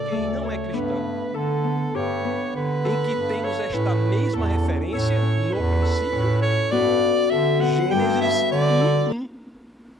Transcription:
Already playing: C#3 A3 A4 D5
0.11 D2 A3
0.43 A4 C#5
0.72 G2 B3 D4 B4
1.33 D3 A4
1.64 B3
1.94 G2 G4 C#5
2.25 B3
2.54 D3 B4
2.84 A4
3.14 G2 B3
3.44 A4 C#5
3.73 A2 C#4 E4 B4
4.33 E2 A4
4.63 C#4
4.93 A2 A4 C#5
5.22 C#4
5.52 E2 B4
5.82 A4
6.12 A2 C#4
6.42 A4 C#5
6.71 G2 B3 F#4 D5
7.30 D3 A4 E5
7.60 B3 F#5
7.91 G2 G3 G5
8.21 B3 E5
8.51 D3 D5
8.81 A4

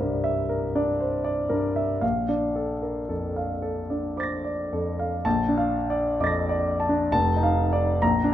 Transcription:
Already playing: C2 D4 C5 D5 E5
0.00 G2 A#4
0.24 E5
0.49 A#4
0.75 D4 D5
1.00 C5
1.24 D5
1.49 G2 A#4
1.76 E5
2.01 A#1 F5
2.29 D4 D5
2.56 A4
2.82 A#4
3.09 F2 A4
3.36 F5
3.62 A4
3.90 D4 D5
4.17 C5 D6 A6
4.23 A#6
4.44 D5
4.73 F2 A4
4.99 F5
5.25 A#1 A5
5.49 D4
5.57 F5
5.90 D5
6.20 F2 D#5 D6 A6
6.26 A#6
6.49 D5
6.80 A5
6.89 D4
7.12 F1 A5
7.36 D#4
7.43 F5
7.73 D5
8.02 A#1 A#5
8.24 D4

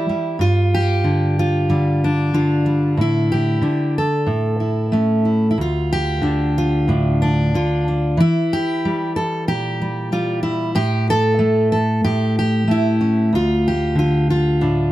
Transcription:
Already playing: E3 E4 G4
0.09 G3
0.39 G2 F4
0.74 G4
1.04 D3
1.39 F4
1.70 D3 G3
2.04 D4
2.34 D3 F4
2.66 G3
2.97 A2 E4
3.32 G4
3.62 D3 D4
3.98 A4
4.26 A2
4.60 E4
4.92 A3 C#4
5.25 E4
5.51 E4
5.58 D2 F4
5.93 G4
6.21 D3 D4
6.58 F4
6.88 A2 D4
7.22 D4
7.54 D3 F4
7.88 D4
8.17 E3 E4
8.53 G4
8.85 G3
9.16 A4
9.48 A#2 G4
9.82 G3
10.12 G3 F4
10.43 E4
10.75 A2 G4
11.10 A4
11.39 A3
11.72 A4
12.04 A2 G4
12.39 G4
12.68 A3 E4
13.01 C#4
13.33 D2 F4
13.68 G4
13.95 D3 F4
14.30 F4
14.61 A2 D4

